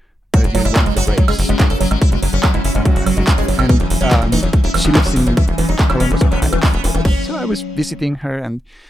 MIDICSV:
0, 0, Header, 1, 7, 480
1, 0, Start_track
1, 0, Tempo, 419580
1, 386, Time_signature, 4, 2, 24, 8
1, 9317, End_track
2, 0, Start_track
2, 0, Title_t, "Wobble bass"
2, 0, Program_c, 0, 39
2, 1705, Note_on_c, 0, 59, 92
2, 1782, Note_off_c, 0, 59, 0
2, 1825, Note_on_c, 0, 59, 75
2, 1902, Note_off_c, 0, 59, 0
2, 2905, Note_on_c, 0, 64, 95
2, 3001, Note_off_c, 0, 64, 0
2, 3025, Note_on_c, 0, 61, 90
2, 3102, Note_off_c, 0, 61, 0
2, 3145, Note_on_c, 0, 61, 79
2, 3222, Note_off_c, 0, 61, 0
2, 3265, Note_on_c, 0, 66, 94
2, 3745, Note_off_c, 0, 66, 0
2, 5545, Note_on_c, 0, 59, 95
2, 5622, Note_off_c, 0, 59, 0
2, 5665, Note_on_c, 0, 59, 79
2, 5742, Note_off_c, 0, 59, 0
2, 6745, Note_on_c, 0, 64, 95
2, 6841, Note_off_c, 0, 64, 0
2, 9317, End_track
3, 0, Start_track
3, 0, Title_t, "Synth texture"
3, 0, Program_c, 1, 99
3, 385, Note_on_c, 1, 54, 73
3, 385, Note_on_c, 1, 61, 73
3, 8113, Note_off_c, 1, 54, 0
3, 8113, Note_off_c, 1, 61, 0
3, 9317, End_track
4, 0, Start_track
4, 0, Title_t, "Sitar"
4, 0, Program_c, 2, 104
4, 386, Note_on_c, 2, 66, 100
4, 464, Note_off_c, 2, 66, 0
4, 505, Note_on_c, 2, 54, 68
4, 584, Note_off_c, 2, 54, 0
4, 625, Note_on_c, 2, 54, 65
4, 704, Note_off_c, 2, 54, 0
4, 746, Note_on_c, 2, 64, 95
4, 824, Note_off_c, 2, 64, 0
4, 986, Note_on_c, 2, 54, 63
4, 1064, Note_off_c, 2, 54, 0
4, 1106, Note_on_c, 2, 66, 95
4, 1184, Note_off_c, 2, 66, 0
4, 1226, Note_on_c, 2, 54, 65
4, 1304, Note_off_c, 2, 54, 0
4, 1346, Note_on_c, 2, 54, 64
4, 1425, Note_off_c, 2, 54, 0
4, 1466, Note_on_c, 2, 68, 96
4, 1544, Note_off_c, 2, 68, 0
4, 1586, Note_on_c, 2, 54, 66
4, 1664, Note_off_c, 2, 54, 0
4, 1706, Note_on_c, 2, 54, 65
4, 1784, Note_off_c, 2, 54, 0
4, 1945, Note_on_c, 2, 69, 94
4, 2024, Note_off_c, 2, 69, 0
4, 2066, Note_on_c, 2, 54, 65
4, 2144, Note_off_c, 2, 54, 0
4, 2186, Note_on_c, 2, 54, 66
4, 2265, Note_off_c, 2, 54, 0
4, 2306, Note_on_c, 2, 64, 99
4, 2385, Note_off_c, 2, 64, 0
4, 2426, Note_on_c, 2, 54, 67
4, 2505, Note_off_c, 2, 54, 0
4, 2546, Note_on_c, 2, 54, 66
4, 2625, Note_off_c, 2, 54, 0
4, 2666, Note_on_c, 2, 61, 93
4, 2745, Note_off_c, 2, 61, 0
4, 2906, Note_on_c, 2, 54, 64
4, 2985, Note_off_c, 2, 54, 0
4, 3026, Note_on_c, 2, 64, 95
4, 3105, Note_off_c, 2, 64, 0
4, 3146, Note_on_c, 2, 54, 67
4, 3225, Note_off_c, 2, 54, 0
4, 3266, Note_on_c, 2, 54, 65
4, 3344, Note_off_c, 2, 54, 0
4, 3385, Note_on_c, 2, 66, 94
4, 3464, Note_off_c, 2, 66, 0
4, 3506, Note_on_c, 2, 54, 66
4, 3584, Note_off_c, 2, 54, 0
4, 3625, Note_on_c, 2, 54, 64
4, 3704, Note_off_c, 2, 54, 0
4, 3745, Note_on_c, 2, 54, 66
4, 3824, Note_off_c, 2, 54, 0
4, 3866, Note_on_c, 2, 68, 92
4, 3944, Note_off_c, 2, 68, 0
4, 3986, Note_on_c, 2, 54, 67
4, 4064, Note_off_c, 2, 54, 0
4, 4106, Note_on_c, 2, 54, 64
4, 4185, Note_off_c, 2, 54, 0
4, 4226, Note_on_c, 2, 63, 102
4, 4304, Note_off_c, 2, 63, 0
4, 4345, Note_on_c, 2, 52, 67
4, 4424, Note_off_c, 2, 52, 0
4, 4465, Note_on_c, 2, 52, 64
4, 4544, Note_off_c, 2, 52, 0
4, 4585, Note_on_c, 2, 61, 96
4, 4664, Note_off_c, 2, 61, 0
4, 4705, Note_on_c, 2, 52, 66
4, 4784, Note_off_c, 2, 52, 0
4, 4826, Note_on_c, 2, 52, 65
4, 4904, Note_off_c, 2, 52, 0
4, 4945, Note_on_c, 2, 63, 99
4, 5024, Note_off_c, 2, 63, 0
4, 5065, Note_on_c, 2, 52, 66
4, 5144, Note_off_c, 2, 52, 0
4, 5185, Note_on_c, 2, 52, 65
4, 5264, Note_off_c, 2, 52, 0
4, 5305, Note_on_c, 2, 64, 98
4, 5384, Note_off_c, 2, 64, 0
4, 5426, Note_on_c, 2, 52, 67
4, 5504, Note_off_c, 2, 52, 0
4, 5546, Note_on_c, 2, 52, 65
4, 5624, Note_off_c, 2, 52, 0
4, 5665, Note_on_c, 2, 52, 67
4, 5744, Note_off_c, 2, 52, 0
4, 5785, Note_on_c, 2, 66, 98
4, 5864, Note_off_c, 2, 66, 0
4, 5905, Note_on_c, 2, 52, 66
4, 5984, Note_off_c, 2, 52, 0
4, 6025, Note_on_c, 2, 52, 67
4, 6104, Note_off_c, 2, 52, 0
4, 6145, Note_on_c, 2, 64, 103
4, 6224, Note_off_c, 2, 64, 0
4, 6265, Note_on_c, 2, 52, 66
4, 6344, Note_off_c, 2, 52, 0
4, 6385, Note_on_c, 2, 52, 66
4, 6464, Note_off_c, 2, 52, 0
4, 6505, Note_on_c, 2, 63, 95
4, 6584, Note_off_c, 2, 63, 0
4, 6625, Note_on_c, 2, 52, 64
4, 6704, Note_off_c, 2, 52, 0
4, 6745, Note_on_c, 2, 52, 67
4, 6824, Note_off_c, 2, 52, 0
4, 6865, Note_on_c, 2, 61, 96
4, 6944, Note_off_c, 2, 61, 0
4, 6985, Note_on_c, 2, 52, 68
4, 7064, Note_off_c, 2, 52, 0
4, 7105, Note_on_c, 2, 52, 66
4, 7184, Note_off_c, 2, 52, 0
4, 7225, Note_on_c, 2, 59, 98
4, 7304, Note_off_c, 2, 59, 0
4, 7346, Note_on_c, 2, 52, 65
4, 7424, Note_off_c, 2, 52, 0
4, 7465, Note_on_c, 2, 52, 65
4, 7544, Note_off_c, 2, 52, 0
4, 7585, Note_on_c, 2, 52, 65
4, 7664, Note_off_c, 2, 52, 0
4, 7705, Note_on_c, 2, 59, 93
4, 7784, Note_off_c, 2, 59, 0
4, 7826, Note_on_c, 2, 52, 67
4, 7904, Note_off_c, 2, 52, 0
4, 7946, Note_on_c, 2, 52, 68
4, 8024, Note_off_c, 2, 52, 0
4, 8066, Note_on_c, 2, 61, 93
4, 8244, Note_off_c, 2, 61, 0
4, 9317, End_track
5, 0, Start_track
5, 0, Title_t, "Synth arpeggio sound"
5, 0, Program_c, 3, 84
5, 385, Note_on_c, 3, 54, 83
5, 422, Note_off_c, 3, 54, 0
5, 626, Note_on_c, 3, 54, 104
5, 686, Note_off_c, 3, 54, 0
5, 746, Note_on_c, 3, 56, 79
5, 782, Note_off_c, 3, 56, 0
5, 986, Note_on_c, 3, 56, 77
5, 1046, Note_off_c, 3, 56, 0
5, 1106, Note_on_c, 3, 54, 78
5, 1142, Note_off_c, 3, 54, 0
5, 1346, Note_on_c, 3, 54, 106
5, 1406, Note_off_c, 3, 54, 0
5, 1466, Note_on_c, 3, 56, 77
5, 1502, Note_off_c, 3, 56, 0
5, 1706, Note_on_c, 3, 56, 80
5, 1766, Note_off_c, 3, 56, 0
5, 1826, Note_on_c, 3, 54, 83
5, 1862, Note_off_c, 3, 54, 0
5, 2065, Note_on_c, 3, 54, 105
5, 2126, Note_off_c, 3, 54, 0
5, 2186, Note_on_c, 3, 56, 78
5, 2222, Note_off_c, 3, 56, 0
5, 2426, Note_on_c, 3, 56, 76
5, 2486, Note_off_c, 3, 56, 0
5, 2546, Note_on_c, 3, 54, 79
5, 2582, Note_off_c, 3, 54, 0
5, 2786, Note_on_c, 3, 54, 103
5, 2846, Note_off_c, 3, 54, 0
5, 2906, Note_on_c, 3, 56, 80
5, 2942, Note_off_c, 3, 56, 0
5, 3146, Note_on_c, 3, 56, 76
5, 3206, Note_off_c, 3, 56, 0
5, 3266, Note_on_c, 3, 54, 88
5, 3302, Note_off_c, 3, 54, 0
5, 3506, Note_on_c, 3, 54, 100
5, 3566, Note_off_c, 3, 54, 0
5, 3626, Note_on_c, 3, 56, 79
5, 3662, Note_off_c, 3, 56, 0
5, 3866, Note_on_c, 3, 56, 79
5, 3926, Note_off_c, 3, 56, 0
5, 3986, Note_on_c, 3, 54, 82
5, 4022, Note_off_c, 3, 54, 0
5, 4226, Note_on_c, 3, 52, 105
5, 4286, Note_off_c, 3, 52, 0
5, 4346, Note_on_c, 3, 54, 78
5, 4382, Note_off_c, 3, 54, 0
5, 4586, Note_on_c, 3, 54, 79
5, 4646, Note_off_c, 3, 54, 0
5, 4706, Note_on_c, 3, 52, 84
5, 4742, Note_off_c, 3, 52, 0
5, 4945, Note_on_c, 3, 52, 103
5, 5006, Note_off_c, 3, 52, 0
5, 5066, Note_on_c, 3, 54, 80
5, 5102, Note_off_c, 3, 54, 0
5, 5305, Note_on_c, 3, 54, 77
5, 5366, Note_off_c, 3, 54, 0
5, 5426, Note_on_c, 3, 52, 79
5, 5462, Note_off_c, 3, 52, 0
5, 5666, Note_on_c, 3, 52, 106
5, 5726, Note_off_c, 3, 52, 0
5, 5786, Note_on_c, 3, 54, 82
5, 5822, Note_off_c, 3, 54, 0
5, 6025, Note_on_c, 3, 54, 74
5, 6086, Note_off_c, 3, 54, 0
5, 6146, Note_on_c, 3, 52, 87
5, 6182, Note_off_c, 3, 52, 0
5, 6385, Note_on_c, 3, 52, 101
5, 6446, Note_off_c, 3, 52, 0
5, 6505, Note_on_c, 3, 54, 80
5, 6542, Note_off_c, 3, 54, 0
5, 6745, Note_on_c, 3, 54, 80
5, 6806, Note_off_c, 3, 54, 0
5, 6865, Note_on_c, 3, 52, 78
5, 6902, Note_off_c, 3, 52, 0
5, 7106, Note_on_c, 3, 52, 106
5, 7166, Note_off_c, 3, 52, 0
5, 7225, Note_on_c, 3, 54, 75
5, 7262, Note_off_c, 3, 54, 0
5, 7346, Note_on_c, 3, 51, 79
5, 7436, Note_off_c, 3, 51, 0
5, 7466, Note_on_c, 3, 52, 104
5, 7526, Note_off_c, 3, 52, 0
5, 7586, Note_on_c, 3, 56, 84
5, 7646, Note_off_c, 3, 56, 0
5, 7826, Note_on_c, 3, 52, 78
5, 7886, Note_off_c, 3, 52, 0
5, 7946, Note_on_c, 3, 52, 75
5, 8036, Note_off_c, 3, 52, 0
5, 8066, Note_on_c, 3, 54, 97
5, 8289, Note_off_c, 3, 54, 0
5, 9317, End_track
6, 0, Start_track
6, 0, Title_t, "Analog synth bass"
6, 0, Program_c, 4, 38
6, 506, Note_on_c, 4, 30, 85
6, 576, Note_off_c, 4, 30, 0
6, 625, Note_on_c, 4, 30, 100
6, 696, Note_off_c, 4, 30, 0
6, 746, Note_on_c, 4, 30, 96
6, 816, Note_off_c, 4, 30, 0
6, 986, Note_on_c, 4, 30, 88
6, 1056, Note_off_c, 4, 30, 0
6, 1106, Note_on_c, 4, 30, 99
6, 1176, Note_off_c, 4, 30, 0
6, 1226, Note_on_c, 4, 30, 94
6, 1296, Note_off_c, 4, 30, 0
6, 1466, Note_on_c, 4, 30, 94
6, 1536, Note_off_c, 4, 30, 0
6, 1586, Note_on_c, 4, 30, 101
6, 1657, Note_off_c, 4, 30, 0
6, 1706, Note_on_c, 4, 30, 91
6, 1777, Note_off_c, 4, 30, 0
6, 1946, Note_on_c, 4, 30, 89
6, 2016, Note_off_c, 4, 30, 0
6, 2066, Note_on_c, 4, 30, 102
6, 2136, Note_off_c, 4, 30, 0
6, 2186, Note_on_c, 4, 32, 93
6, 2256, Note_off_c, 4, 32, 0
6, 2426, Note_on_c, 4, 30, 87
6, 2496, Note_off_c, 4, 30, 0
6, 2545, Note_on_c, 4, 30, 98
6, 2616, Note_off_c, 4, 30, 0
6, 2666, Note_on_c, 4, 30, 93
6, 2736, Note_off_c, 4, 30, 0
6, 2906, Note_on_c, 4, 30, 90
6, 2976, Note_off_c, 4, 30, 0
6, 3026, Note_on_c, 4, 30, 100
6, 3096, Note_off_c, 4, 30, 0
6, 3146, Note_on_c, 4, 30, 96
6, 3216, Note_off_c, 4, 30, 0
6, 3386, Note_on_c, 4, 30, 93
6, 3456, Note_off_c, 4, 30, 0
6, 3506, Note_on_c, 4, 30, 97
6, 3576, Note_off_c, 4, 30, 0
6, 3626, Note_on_c, 4, 30, 96
6, 3696, Note_off_c, 4, 30, 0
6, 3866, Note_on_c, 4, 30, 86
6, 3936, Note_off_c, 4, 30, 0
6, 3986, Note_on_c, 4, 30, 97
6, 4057, Note_off_c, 4, 30, 0
6, 4106, Note_on_c, 4, 32, 93
6, 4176, Note_off_c, 4, 32, 0
6, 4345, Note_on_c, 4, 28, 86
6, 4416, Note_off_c, 4, 28, 0
6, 4465, Note_on_c, 4, 28, 96
6, 4536, Note_off_c, 4, 28, 0
6, 4585, Note_on_c, 4, 28, 92
6, 4656, Note_off_c, 4, 28, 0
6, 4825, Note_on_c, 4, 28, 90
6, 4896, Note_off_c, 4, 28, 0
6, 4945, Note_on_c, 4, 28, 100
6, 5016, Note_off_c, 4, 28, 0
6, 5066, Note_on_c, 4, 28, 97
6, 5136, Note_off_c, 4, 28, 0
6, 5305, Note_on_c, 4, 28, 90
6, 5376, Note_off_c, 4, 28, 0
6, 5425, Note_on_c, 4, 28, 102
6, 5496, Note_off_c, 4, 28, 0
6, 5545, Note_on_c, 4, 28, 92
6, 5616, Note_off_c, 4, 28, 0
6, 5785, Note_on_c, 4, 28, 87
6, 5856, Note_off_c, 4, 28, 0
6, 5905, Note_on_c, 4, 28, 101
6, 5976, Note_off_c, 4, 28, 0
6, 6025, Note_on_c, 4, 30, 93
6, 6096, Note_off_c, 4, 30, 0
6, 6265, Note_on_c, 4, 28, 89
6, 6336, Note_off_c, 4, 28, 0
6, 6385, Note_on_c, 4, 28, 97
6, 6456, Note_off_c, 4, 28, 0
6, 6505, Note_on_c, 4, 28, 93
6, 6576, Note_off_c, 4, 28, 0
6, 6745, Note_on_c, 4, 28, 89
6, 6816, Note_off_c, 4, 28, 0
6, 6865, Note_on_c, 4, 28, 103
6, 6936, Note_off_c, 4, 28, 0
6, 6986, Note_on_c, 4, 28, 94
6, 7056, Note_off_c, 4, 28, 0
6, 7226, Note_on_c, 4, 28, 92
6, 7297, Note_off_c, 4, 28, 0
6, 7346, Note_on_c, 4, 35, 102
6, 7416, Note_off_c, 4, 35, 0
6, 7466, Note_on_c, 4, 28, 96
6, 7536, Note_off_c, 4, 28, 0
6, 7706, Note_on_c, 4, 28, 87
6, 7776, Note_off_c, 4, 28, 0
6, 7826, Note_on_c, 4, 28, 100
6, 7896, Note_off_c, 4, 28, 0
6, 7946, Note_on_c, 4, 28, 93
6, 8016, Note_off_c, 4, 28, 0
6, 8066, Note_on_c, 4, 30, 98
6, 8289, Note_off_c, 4, 30, 0
6, 9317, End_track
7, 0, Start_track
7, 0, Title_t, "Drums"
7, 386, Note_on_c, 9, 36, 122
7, 386, Note_on_c, 9, 42, 85
7, 500, Note_off_c, 9, 36, 0
7, 500, Note_off_c, 9, 42, 0
7, 505, Note_on_c, 9, 42, 56
7, 620, Note_off_c, 9, 42, 0
7, 626, Note_on_c, 9, 46, 106
7, 740, Note_off_c, 9, 46, 0
7, 746, Note_on_c, 9, 42, 55
7, 860, Note_off_c, 9, 42, 0
7, 865, Note_on_c, 9, 39, 127
7, 865, Note_on_c, 9, 42, 83
7, 865, Note_on_c, 9, 76, 38
7, 866, Note_on_c, 9, 36, 126
7, 980, Note_off_c, 9, 36, 0
7, 980, Note_off_c, 9, 39, 0
7, 980, Note_off_c, 9, 42, 0
7, 980, Note_off_c, 9, 76, 0
7, 986, Note_on_c, 9, 42, 54
7, 1100, Note_off_c, 9, 42, 0
7, 1105, Note_on_c, 9, 46, 104
7, 1220, Note_off_c, 9, 46, 0
7, 1226, Note_on_c, 9, 42, 55
7, 1340, Note_off_c, 9, 42, 0
7, 1346, Note_on_c, 9, 36, 117
7, 1346, Note_on_c, 9, 42, 84
7, 1460, Note_off_c, 9, 36, 0
7, 1460, Note_off_c, 9, 42, 0
7, 1466, Note_on_c, 9, 42, 55
7, 1466, Note_on_c, 9, 76, 78
7, 1580, Note_off_c, 9, 42, 0
7, 1580, Note_off_c, 9, 76, 0
7, 1586, Note_on_c, 9, 46, 110
7, 1700, Note_off_c, 9, 46, 0
7, 1706, Note_on_c, 9, 42, 56
7, 1820, Note_off_c, 9, 42, 0
7, 1826, Note_on_c, 9, 36, 126
7, 1826, Note_on_c, 9, 39, 122
7, 1826, Note_on_c, 9, 42, 82
7, 1940, Note_off_c, 9, 36, 0
7, 1940, Note_off_c, 9, 39, 0
7, 1940, Note_off_c, 9, 42, 0
7, 1946, Note_on_c, 9, 42, 55
7, 2060, Note_off_c, 9, 42, 0
7, 2066, Note_on_c, 9, 46, 109
7, 2180, Note_off_c, 9, 46, 0
7, 2186, Note_on_c, 9, 42, 55
7, 2186, Note_on_c, 9, 76, 37
7, 2300, Note_off_c, 9, 42, 0
7, 2300, Note_off_c, 9, 76, 0
7, 2306, Note_on_c, 9, 36, 125
7, 2306, Note_on_c, 9, 42, 83
7, 2420, Note_off_c, 9, 36, 0
7, 2420, Note_off_c, 9, 42, 0
7, 2426, Note_on_c, 9, 42, 53
7, 2540, Note_off_c, 9, 42, 0
7, 2546, Note_on_c, 9, 46, 113
7, 2660, Note_off_c, 9, 46, 0
7, 2666, Note_on_c, 9, 42, 53
7, 2780, Note_off_c, 9, 42, 0
7, 2785, Note_on_c, 9, 39, 127
7, 2785, Note_on_c, 9, 42, 83
7, 2785, Note_on_c, 9, 76, 77
7, 2786, Note_on_c, 9, 36, 127
7, 2900, Note_off_c, 9, 36, 0
7, 2900, Note_off_c, 9, 39, 0
7, 2900, Note_off_c, 9, 42, 0
7, 2900, Note_off_c, 9, 76, 0
7, 2906, Note_on_c, 9, 42, 52
7, 3020, Note_off_c, 9, 42, 0
7, 3026, Note_on_c, 9, 46, 110
7, 3140, Note_off_c, 9, 46, 0
7, 3146, Note_on_c, 9, 42, 55
7, 3260, Note_off_c, 9, 42, 0
7, 3266, Note_on_c, 9, 36, 121
7, 3266, Note_on_c, 9, 42, 83
7, 3380, Note_off_c, 9, 36, 0
7, 3380, Note_off_c, 9, 42, 0
7, 3386, Note_on_c, 9, 42, 55
7, 3500, Note_off_c, 9, 42, 0
7, 3506, Note_on_c, 9, 46, 111
7, 3506, Note_on_c, 9, 76, 39
7, 3620, Note_off_c, 9, 46, 0
7, 3620, Note_off_c, 9, 76, 0
7, 3626, Note_on_c, 9, 42, 56
7, 3740, Note_off_c, 9, 42, 0
7, 3746, Note_on_c, 9, 36, 127
7, 3746, Note_on_c, 9, 39, 127
7, 3746, Note_on_c, 9, 42, 82
7, 3860, Note_off_c, 9, 36, 0
7, 3860, Note_off_c, 9, 39, 0
7, 3860, Note_off_c, 9, 42, 0
7, 3865, Note_on_c, 9, 42, 55
7, 3980, Note_off_c, 9, 42, 0
7, 3986, Note_on_c, 9, 46, 109
7, 4100, Note_off_c, 9, 46, 0
7, 4106, Note_on_c, 9, 42, 51
7, 4106, Note_on_c, 9, 76, 78
7, 4220, Note_off_c, 9, 42, 0
7, 4220, Note_off_c, 9, 76, 0
7, 4225, Note_on_c, 9, 42, 80
7, 4226, Note_on_c, 9, 36, 127
7, 4340, Note_off_c, 9, 36, 0
7, 4340, Note_off_c, 9, 42, 0
7, 4345, Note_on_c, 9, 42, 51
7, 4460, Note_off_c, 9, 42, 0
7, 4465, Note_on_c, 9, 46, 116
7, 4580, Note_off_c, 9, 46, 0
7, 4585, Note_on_c, 9, 42, 51
7, 4700, Note_off_c, 9, 42, 0
7, 4705, Note_on_c, 9, 39, 123
7, 4705, Note_on_c, 9, 42, 81
7, 4706, Note_on_c, 9, 36, 127
7, 4819, Note_off_c, 9, 39, 0
7, 4819, Note_off_c, 9, 42, 0
7, 4820, Note_off_c, 9, 36, 0
7, 4825, Note_on_c, 9, 42, 51
7, 4825, Note_on_c, 9, 76, 38
7, 4940, Note_off_c, 9, 42, 0
7, 4940, Note_off_c, 9, 76, 0
7, 4945, Note_on_c, 9, 46, 115
7, 5060, Note_off_c, 9, 46, 0
7, 5066, Note_on_c, 9, 42, 51
7, 5180, Note_off_c, 9, 42, 0
7, 5185, Note_on_c, 9, 42, 77
7, 5186, Note_on_c, 9, 36, 122
7, 5300, Note_off_c, 9, 36, 0
7, 5300, Note_off_c, 9, 42, 0
7, 5306, Note_on_c, 9, 42, 53
7, 5420, Note_off_c, 9, 42, 0
7, 5425, Note_on_c, 9, 46, 111
7, 5425, Note_on_c, 9, 76, 77
7, 5540, Note_off_c, 9, 46, 0
7, 5540, Note_off_c, 9, 76, 0
7, 5546, Note_on_c, 9, 42, 52
7, 5660, Note_off_c, 9, 42, 0
7, 5665, Note_on_c, 9, 39, 124
7, 5665, Note_on_c, 9, 42, 79
7, 5666, Note_on_c, 9, 36, 127
7, 5780, Note_off_c, 9, 36, 0
7, 5780, Note_off_c, 9, 39, 0
7, 5780, Note_off_c, 9, 42, 0
7, 5785, Note_on_c, 9, 42, 54
7, 5900, Note_off_c, 9, 42, 0
7, 5905, Note_on_c, 9, 46, 113
7, 6020, Note_off_c, 9, 46, 0
7, 6025, Note_on_c, 9, 42, 51
7, 6140, Note_off_c, 9, 42, 0
7, 6145, Note_on_c, 9, 42, 77
7, 6145, Note_on_c, 9, 76, 41
7, 6146, Note_on_c, 9, 36, 127
7, 6260, Note_off_c, 9, 36, 0
7, 6260, Note_off_c, 9, 42, 0
7, 6260, Note_off_c, 9, 76, 0
7, 6265, Note_on_c, 9, 42, 52
7, 6379, Note_off_c, 9, 42, 0
7, 6385, Note_on_c, 9, 46, 115
7, 6500, Note_off_c, 9, 46, 0
7, 6505, Note_on_c, 9, 42, 51
7, 6620, Note_off_c, 9, 42, 0
7, 6626, Note_on_c, 9, 36, 127
7, 6626, Note_on_c, 9, 39, 121
7, 6626, Note_on_c, 9, 42, 79
7, 6740, Note_off_c, 9, 36, 0
7, 6740, Note_off_c, 9, 39, 0
7, 6740, Note_off_c, 9, 42, 0
7, 6745, Note_on_c, 9, 42, 49
7, 6745, Note_on_c, 9, 76, 77
7, 6860, Note_off_c, 9, 42, 0
7, 6860, Note_off_c, 9, 76, 0
7, 6865, Note_on_c, 9, 46, 112
7, 6980, Note_off_c, 9, 46, 0
7, 6985, Note_on_c, 9, 42, 51
7, 7100, Note_off_c, 9, 42, 0
7, 7106, Note_on_c, 9, 36, 125
7, 7106, Note_on_c, 9, 42, 76
7, 7220, Note_off_c, 9, 36, 0
7, 7220, Note_off_c, 9, 42, 0
7, 7226, Note_on_c, 9, 42, 50
7, 7340, Note_off_c, 9, 42, 0
7, 7346, Note_on_c, 9, 46, 114
7, 7460, Note_off_c, 9, 46, 0
7, 7466, Note_on_c, 9, 42, 52
7, 7466, Note_on_c, 9, 76, 42
7, 7580, Note_off_c, 9, 42, 0
7, 7580, Note_off_c, 9, 76, 0
7, 7586, Note_on_c, 9, 36, 127
7, 7586, Note_on_c, 9, 39, 119
7, 7586, Note_on_c, 9, 46, 67
7, 7700, Note_off_c, 9, 36, 0
7, 7700, Note_off_c, 9, 39, 0
7, 7700, Note_off_c, 9, 46, 0
7, 7706, Note_on_c, 9, 42, 52
7, 7820, Note_off_c, 9, 42, 0
7, 7826, Note_on_c, 9, 46, 115
7, 7940, Note_off_c, 9, 46, 0
7, 7946, Note_on_c, 9, 42, 50
7, 8060, Note_off_c, 9, 42, 0
7, 8066, Note_on_c, 9, 36, 117
7, 8066, Note_on_c, 9, 49, 92
7, 8180, Note_off_c, 9, 36, 0
7, 8180, Note_off_c, 9, 49, 0
7, 9317, End_track
0, 0, End_of_file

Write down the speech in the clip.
uh, during one of the breaks, spring break, uh, at the institute, and um, she lives in Columbus, Ohio. So I was visiting her, and